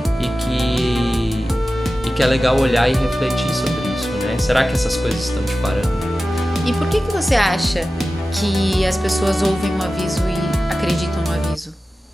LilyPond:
<<
  \new Staff \with { instrumentName = "Tenor saxophone" } { \time 4/4 \key e \minor \tempo 4 = 83 e'4 g'8 r8 a'4 b'4 | d''4 d''8 b'8 b'4. b'8 | a'8 g'2 r4. | fis'4. e'8 e'4. d'8 | }
  \new Staff \with { instrumentName = "Supersaw synth" } { \time 4/4 \key e \minor << { c'1 | <fis d'>1 | <e b g'>1 | <g d'>1 | } \\ { <a b>1~ | <a b>1 | fis''1 | a1 | } >> }
  \new Staff \with { instrumentName = "Synth arpeggio sound" } { \time 4/4 \key e \minor e16 a16 b16 c'16 e'16 c'16 b16 a16 e16 a16 b16 c'16 e16 a16 b16 c'16 | fis'16 d'16 b16 fis16 d16 fis16 b16 d'16 d16 fis16 b16 d'16 fis'16 d'16 b16 fis16 | d16 e16 g16 b16 d16 e16 g16 b16 d'16 b16 g16 e16 d16 e16 g16 b16 | d16 g16 a16 d'16 g'16 d'16 a16 g16 d16 g16 a16 d'16 d16 g16 a16 d'16 | }
  \new Staff \with { instrumentName = "Analog synth bass" } { \clef bass \time 4/4 \key e \minor a,,1 | b,,1 | e,1 | d,1 | }
  \new DrumStaff \with { instrumentName = "Drums" } \drummode { \time 4/4 <hh bd>16 hh16 hh16 hh16 <hh sn>16 hh16 <hh bd>16 hh16 <hh bd>16 hh16 <hh bd sn>16 hh16 <hh sn>8 hho16 hh16 | <hh bd>16 hh16 hh16 hh16 <hh sn>16 hh16 hh16 hh16 <hh bd>16 hh16 <hh bd>16 hh16 <hh sn>8 hho16 hh16 | <hh bd>16 hh16 hh16 hh16 <hh sn>16 hh16 <hh bd>16 hh16 <hh bd>16 hh16 <hh bd sn>16 hh16 <hh sn>8 hho16 hh16 | <hh bd>16 hh16 hh16 hh16 <hh sn>16 hh16 hh16 hh16 <hh bd>16 hh16 <hh bd>16 hh16 <hh sn>8 hho16 hh16 | }
>>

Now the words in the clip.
e que e que é legal olhar e refletir sobre isso, né? Será que essas coisas estão te parando? E por que que você acha que as pessoas ouvem o aviso e acreditam no aviso?